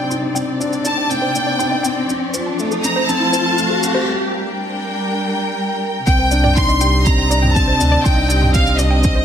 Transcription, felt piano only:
0.00 0.36 C4 medium
0.00 0.60 D4 medium
0.00 0.11 D#4 medium
0.11 0.35 D#4 medium
0.36 0.60 C4 medium
0.60 0.75 D4 medium
0.85 1.09 D#4 medium
1.11 1.34 C4 medium
1.36 1.59 D4 medium
1.60 1.84 D#4 medium
1.85 2.09 C4 medium
2.10 2.24 C4 medium
2.35 2.58 F4 medium
2.59 2.83 A3 medium
2.84 3.07 C4 medium
3.09 3.23 C4 medium
3.34 3.57 F4 medium
3.59 3.82 A3 medium
3.84 4.06 C4 medium
6.07 6.30 C4 medium
6.31 6.55 D4 loud
6.56 6.80 D#4 medium
6.81 7.05 G4 medium
7.06 7.29 C4 medium
7.30 7.54 D4 medium
7.55 7.79 C4 medium
7.80 8.04 D4 medium
8.05 8.28 D#4 medium
8.29 8.53 G4 medium
8.55 8.78 C4 medium
8.79 9.03 D4 medium
9.04 9.25 C4 medium

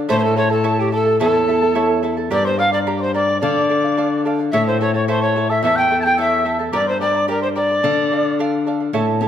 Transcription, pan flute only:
0.09 0.19 C5 loud
0.19 0.26 C5 medium
0.24 0.39 A4 medium
0.37 0.51 C#5 loud
0.52 0.81 A4 medium
0.79 0.93 G4 medium
0.94 1.19 A4 medium
1.21 2.00 A4 medium
2.33 2.47 D5 medium
2.46 2.60 C5 medium
2.59 2.73 F5 loud
2.73 2.79 D5 medium
2.98 3.14 C5 medium
2.98 3.03 D5 medium
3.14 3.40 D5 loud
3.41 4.21 D5 medium
4.52 4.65 E5 loud
4.67 4.80 C5 medium
4.81 4.94 C#5 medium
4.95 5.07 C#5 medium
5.08 5.24 C5 medium
5.22 5.52 C#5 medium
5.50 5.64 E5 medium
5.64 5.79 E5 loud
5.78 6.01 G5 loud
6.02 6.19 G5 medium
6.02 6.07 A5 medium
6.20 6.58 E5 loud
6.74 6.86 D5 medium
6.88 7.00 C5 medium
7.01 7.26 D5 medium
7.30 7.42 A#4 medium
7.43 7.49 C5 medium
7.56 8.34 D5 medium

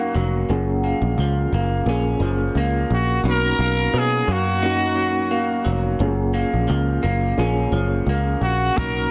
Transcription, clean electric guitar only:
0.00 0.50 B2 medium
0.00 0.15 F#3 soft
0.00 0.83 A#3 medium
0.00 0.58 D#4 medium
0.15 1.19 F#3 medium
0.50 3.26 F#2 medium
0.84 1.54 A#3 medium
1.20 2.21 F3 medium
1.54 2.57 A#3 medium
1.89 3.34 C#4 medium
2.22 2.92 F3 medium
2.57 3.59 A#3 medium
3.25 6.01 B2 medium
3.60 4.27 A#3 medium
3.95 4.95 F#3 medium
4.27 5.31 A#3 medium
4.63 6.09 D#4 medium
4.96 5.64 F#3 soft
5.31 6.33 A#3 medium
5.65 6.68 F#3 medium
6.00 8.77 F#2 medium
6.34 7.02 A#3 medium
6.68 7.72 F3 medium
7.03 8.09 A#3 medium
7.39 8.85 C#4 medium
7.73 8.42 F3 soft
8.09 9.10 A#3 medium
8.78 9.10 B2 medium

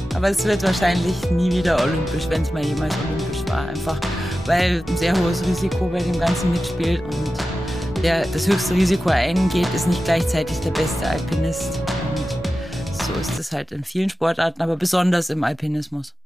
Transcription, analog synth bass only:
0.11 0.21 B1 loud
0.39 0.49 B1 loud
0.53 0.63 B1 medium
0.67 0.78 B1 loud
0.81 0.92 B1 medium
0.95 1.06 B1 medium
1.09 1.20 B1 medium
1.23 1.34 B1 loud
1.51 1.62 B1 medium
1.65 1.76 F#1 medium
1.79 1.90 B1 loud
1.93 2.04 B1 medium
2.07 2.18 B1 loud
2.21 2.32 B1 medium
2.35 2.46 B1 loud
2.63 2.74 B1 loud
2.77 2.88 B1 medium
2.91 3.02 B1 loud
3.05 3.16 B1 medium
3.19 3.30 B1 medium
3.33 3.44 B1 medium
3.47 3.58 B1 loud
3.75 3.86 F#1 medium
3.89 4.00 F#1 medium
4.03 4.14 A1 loud
4.17 4.28 F#1 medium
4.31 4.42 F#1 loud
4.45 4.56 B1 medium
4.59 4.70 B1 loud
4.87 4.98 B1 loud
5.01 5.12 B1 medium
5.16 5.26 B1 loud
5.30 5.40 B1 medium
5.44 5.54 B1 medium
5.58 5.68 B1 medium
5.71 5.82 B1 loud
6.00 6.10 B1 medium
6.14 6.24 F#1 medium
6.27 6.38 B1 loud
6.42 6.52 B1 medium
6.56 6.66 B1 loud
6.69 6.80 B1 medium
6.84 6.94 B1 loud
7.12 7.22 B1 medium
7.26 7.36 B1 medium
7.40 7.50 B1 loud
7.54 7.64 B1 medium
7.68 7.78 B1 medium
7.82 7.92 B1 medium
7.96 8.06 B1 loud
8.24 8.34 B1 medium
8.38 8.49 F#1 medium
8.52 8.62 B1 loud
8.66 8.77 B1 medium
8.80 8.91 B1 loud
8.94 9.05 B1 medium
9.08 9.19 B1 loud
9.36 9.47 B1 loud
9.50 9.61 B1 medium
9.64 9.75 B1 loud
9.78 9.89 B1 medium
9.92 10.03 B1 medium
10.06 10.17 B1 medium
10.20 10.31 B1 loud
10.48 10.59 B1 medium
10.62 10.73 F#1 medium
10.76 10.87 B1 loud
10.90 11.01 B1 medium
11.04 11.15 B1 loud
11.18 11.29 B1 medium
11.32 11.43 B1 loud
11.60 11.71 B1 loud
11.74 11.85 B1 medium
11.88 11.99 B1 loud
12.02 12.13 B1 medium
12.16 12.27 B1 medium
12.30 12.41 B1 medium
12.44 12.55 B1 loud
12.72 12.83 B1 medium
12.86 12.97 F#1 medium
13.00 13.11 B1 loud
13.15 13.25 B1 medium
13.29 13.38 B1 loud

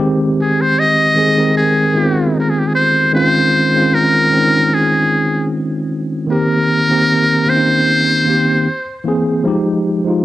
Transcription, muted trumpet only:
0.41 0.63 G#4 medium
0.61 0.81 C5 loud
0.79 1.57 D#5 loud
1.57 2.41 G#4 medium
2.40 2.51 A#4 medium
2.50 2.60 G#4 medium
2.59 2.69 G4 medium
2.67 2.74 G#4 medium
2.75 3.11 C5 loud
3.15 3.96 C5 loud
3.95 4.76 A#4 loud
4.74 5.51 G#4 medium
6.32 7.51 A#4 loud
7.50 9.06 C5 loud

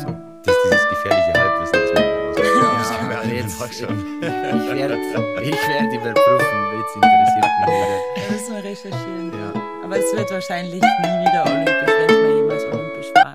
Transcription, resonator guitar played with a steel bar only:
0.48 0.71 B4 medium
0.72 1.08 D5 medium
1.11 1.32 E5 medium
1.35 1.73 D5 medium
1.73 1.97 C5 medium
1.96 2.37 D#5 medium
2.37 2.96 D5 medium
5.52 5.99 A4 medium
5.99 6.18 G#4 medium
6.16 6.39 C#5 medium
6.39 7.05 D5 medium
7.03 7.42 F#5 medium
7.43 9.52 G#5 medium
10.83 11.03 G5 loud
11.04 11.24 E5 medium
11.26 11.46 G5 medium
11.46 11.66 E5 medium
11.67 11.87 C5 medium
11.88 12.07 A4 medium
12.09 12.47 A4 medium
13.16 13.23 G5 medium

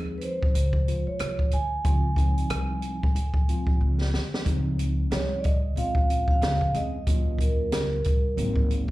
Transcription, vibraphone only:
0.00 0.20 G#4 medium
0.18 0.23 B4 medium
0.23 1.04 C5 medium
1.07 1.54 C#5 medium
1.53 3.77 G#5 loud
5.13 5.40 C#5 medium
5.40 5.45 D5 medium
5.44 5.78 D#5 medium
5.78 6.30 F5 loud
6.31 6.76 F5 loud
6.76 7.42 D#5 loud
7.41 8.67 A#4 medium

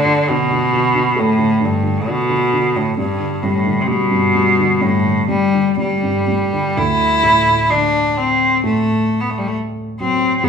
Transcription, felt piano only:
0.00 0.05 D3 medium
0.05 0.28 D3 medium
0.29 0.49 D3 medium
0.50 0.71 D3 medium
0.73 0.93 D3 soft
0.94 1.37 D3 soft
1.16 2.92 A3 medium
1.38 1.59 D3 soft
1.61 1.82 D3 soft
1.83 2.06 D3 medium
2.07 2.28 D3 medium
2.29 2.51 D3 medium
2.53 2.75 D3 soft
2.77 2.97 D3 soft
2.97 4.09 G2 medium
3.19 3.64 D3 soft
3.43 3.86 G3 soft
3.66 4.57 D3 soft
3.88 4.34 G3 soft
4.11 4.80 G2 soft
4.35 5.27 G3 soft
4.59 5.03 D3 soft
4.81 6.02 G2 medium
5.04 5.52 D3 soft
5.28 5.76 G3 soft
5.54 6.51 D3 soft
5.77 6.26 G3 soft
6.03 6.74 G2 soft
6.28 6.75 G3 soft
6.53 6.76 D3 soft
6.77 10.42 D2 medium
7.23 8.62 A2 soft
7.70 9.51 D3 soft
8.63 10.42 A2 soft
10.00 10.44 F#3 soft
10.43 10.48 E2 medium

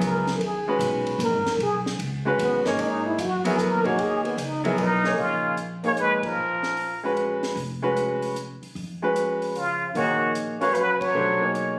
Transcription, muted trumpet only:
4.79 5.21 D#4 medium
5.19 5.58 F4 medium
5.86 5.92 C#5 loud
6.00 6.26 B4 loud
6.25 7.04 A#4 medium
9.57 9.93 F4 medium
9.96 10.32 F#4 medium
10.61 10.75 C#5 loud
10.74 11.01 B4 loud
11.00 11.78 C#5 medium

